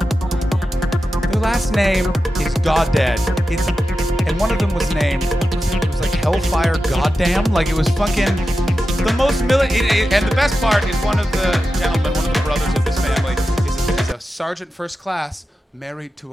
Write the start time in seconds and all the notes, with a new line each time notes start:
Already playing: F3 C4 F4 C5 F5
0.01 A#1 F3, closed hi-hat
0.11 kick, closed hi-hat
0.21 A1 F#3, closed hi-hat
0.31 A1 F3, closed hi-hat
0.41 A1, closed hi-hat
0.52 F#3, kick, closed hi-hat
0.62 F1 F3, closed hi-hat
0.72 F1, closed hi-hat
0.82 F1 F3, closed hi-hat
0.92 F4, kick, closed hi-hat
1.03 F1 F3, closed hi-hat
1.13 F1 F3, closed hi-hat
1.23 F1 F3, closed hi-hat
1.33 F4, kick, closed hi-hat
1.40 F1 F#3 A#5, cross-stick, closed hi-hat
1.54 F1 F3, open hi-hat
1.64 F1, closed hi-hat
1.74 F#3, kick, cross-stick, closed hi-hat
1.84 F1 F3, closed hi-hat
1.94 F1, cross-stick, open hi-hat
2.05 F1 F#3, closed hi-hat
2.15 F3, kick, closed hi-hat
2.25 F1, cross-stick, closed hi-hat
2.35 F1 F#3, open hi-hat
2.45 D#1 F3, cross-stick, closed hi-hat
2.56 kick, closed hi-hat
2.66 F1 F#3, closed hi-hat
2.76 F1 F3, cross-stick, open hi-hat
2.86 F1, closed hi-hat
2.96 F#3, kick, cross-stick, closed hi-hat
3.07 A#1 F3, closed hi-hat
3.17 A#1, open hi-hat
3.27 A#1 F#3, cross-stick, closed hi-hat
3.37 F3, kick, closed hi-hat
3.48 A1, cross-stick, closed hi-hat
3.58 A1 F#3, open hi-hat
3.68 A1 F3, closed hi-hat
3.78 kick, cross-stick, closed hi-hat
3.88 F1 F#3, closed hi-hat
3.99 F1 F3, cross-stick, open hi-hat
4.09 F1, closed hi-hat
4.19 F#3, kick, closed hi-hat
4.29 F1 F3, cross-stick, closed hi-hat
4.39 F1, open hi-hat
4.50 F1 F#3, cross-stick, closed hi-hat
4.60 F3, kick, closed hi-hat
4.70 F1, closed hi-hat
4.80 F1 F#3, cross-stick, open hi-hat
4.90 F1 F3, closed hi-hat
5.01 kick, cross-stick, closed hi-hat
5.11 F1 F#3, closed hi-hat
5.21 F1 F3, open hi-hat
5.31 F1, cross-stick, closed hi-hat
5.41 F#3, kick, closed hi-hat
5.52 F1 F3, cross-stick, closed hi-hat
5.62 F1, open hi-hat
5.72 D#1 F#3, closed hi-hat
5.82 F3, kick, cross-stick, closed hi-hat
5.92 F1, closed hi-hat
6.03 F1 F#3, cross-stick, open hi-hat
6.13 F1 F3, closed hi-hat
6.23 kick, closed hi-hat
6.33 A#1 F#3, cross-stick, closed hi-hat
6.43 A#1 F3, open hi-hat
6.54 A#1, cross-stick, closed hi-hat
6.64 F#3, kick, closed hi-hat
6.74 A1 F3, closed hi-hat
6.84 A1, cross-stick, open hi-hat
6.94 A1 F#3, closed hi-hat
7.05 F3, kick, cross-stick, closed hi-hat
7.15 F1, closed hi-hat
7.25 F1 F#3, open hi-hat
7.35 F1 F3, cross-stick, closed hi-hat
7.45 kick, closed hi-hat
7.56 F1 F3, cross-stick, closed hi-hat
7.66 F1 F3, open hi-hat
7.76 F1, closed hi-hat
7.86 F3 C4 F4, kick, closed hi-hat
7.93 F1 F3 F5, cross-stick, closed hi-hat
8.07 F1 F3 F#3, open hi-hat
8.17 F1 C4, closed hi-hat
8.27 F3, kick, cross-stick, clap, closed hi-hat
8.37 F1 F3 F#3, closed hi-hat
8.47 F1 F3, cross-stick, open hi-hat
8.58 F1 F3, closed hi-hat
8.68 F3 F#3, kick, closed hi-hat
8.78 F1 F4, cross-stick, closed hi-hat
8.88 F1 F3, open hi-hat
8.98 D#1 F3 F#3, cross-stick, closed hi-hat
9.09 F3 A4, kick, clap, closed hi-hat
9.19 F1 F3, closed hi-hat
9.29 F1 F3 F#3, cross-stick, open hi-hat
9.39 F1 F3, closed hi-hat
9.50 F3 A4, kick, cross-stick, closed hi-hat
9.60 A#1 F#3 C4, closed hi-hat
9.70 A#1 F3 C4, open hi-hat
9.80 A#1 F4, cross-stick, closed hi-hat
9.90 F#3 C4, kick, clap, closed hi-hat
10.01 A1 C4, cross-stick, closed hi-hat
10.11 A1 F3, open hi-hat
10.21 A1 F#3 C4, closed hi-hat
10.31 F3 C4, kick, cross-stick, closed hi-hat
10.41 F1 A#4, closed hi-hat
10.52 F1 F#3 C4, cross-stick, open hi-hat
10.62 F1 C4, closed hi-hat
10.72 F3 C5, kick, clap, closed hi-hat
10.82 F1 F#3 C4, cross-stick, clap, closed hi-hat
10.92 F1 F3 C4, open hi-hat
11.03 F1 C4, cross-stick, closed hi-hat
11.13 F#3 A#4, kick, closed hi-hat
11.23 F1 C4, closed hi-hat
11.33 F1 F3 C4, cross-stick, open hi-hat
11.43 F1 F#3 F4, closed hi-hat
11.54 F3 C4, kick, cross-stick, clap, closed hi-hat
11.64 F1 C4, closed hi-hat
11.74 F1 F#3, open hi-hat
11.84 F1 C4, cross-stick, closed hi-hat
11.94 F3 C4, kick, closed hi-hat
12.05 F1 F#3 C5, cross-stick, closed hi-hat
12.15 F1 F3 C4, open hi-hat
12.25 D#1 C4, closed hi-hat
12.35 F#3 C5, kick, cross-stick, clap, closed hi-hat
12.45 F1 C4, closed hi-hat
12.56 F1 F3 C4, cross-stick, open hi-hat
12.66 F1 F#3 C4, closed hi-hat
12.76 F3 C5, kick, closed hi-hat
12.86 A#1 F4, cross-stick, closed hi-hat
12.96 A#1 F#3 F4, open hi-hat
13.07 A#1 A4, cross-stick, closed hi-hat
13.17 F3 F4, kick, clap, closed hi-hat
13.27 A1 F#3 F4, closed hi-hat
13.37 A1 F3, cross-stick, open hi-hat
13.47 A1 F4, closed hi-hat
13.58 F#3 F4, kick, cross-stick, closed hi-hat
13.68 F1 C5, closed hi-hat
13.78 F1 F4, open hi-hat
13.88 F1 F3 F4, cross-stick, closed hi-hat
13.99 F4 D#5, kick, clap, closed hi-hat
14.09 F1 F3 F4, cross-stick, clap, closed hi-hat